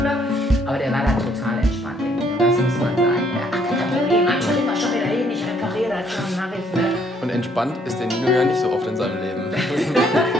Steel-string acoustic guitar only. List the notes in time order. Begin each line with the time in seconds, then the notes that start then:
Already playing: A2 A3 C#4
0.29 A3
0.51 A3
0.88 A3
1.07 A2 A3
1.44 A3
1.64 A3 E4
1.99 C#4
2.18 D2 D4
2.40 F4
2.55 F#3 C4
2.75 D3
2.80 D4
2.97 F4
3.13 F#3
3.17 C4
3.33 A2 D4
3.52 F4
3.70 F#3 C4
3.91 D3 D4
4.10 F4
4.28 F#3 C4
4.48 D2 D4
4.84 C4
5.05 D3
5.42 F#3
5.62 A2
6.18 D3
6.55 F#3
6.75 D2 E4
6.94 F#4
7.15 A4
7.32 D3 C4
7.69 F#3
7.89 A2 F#4
8.10 E4
8.27 F#4
8.44 D3
8.82 F#3
9.01 D2 F#3 C4
9.37 C4
9.56 D3
9.96 F#4 A4
10.14 A2 F#4 A4
10.34 F#4 A4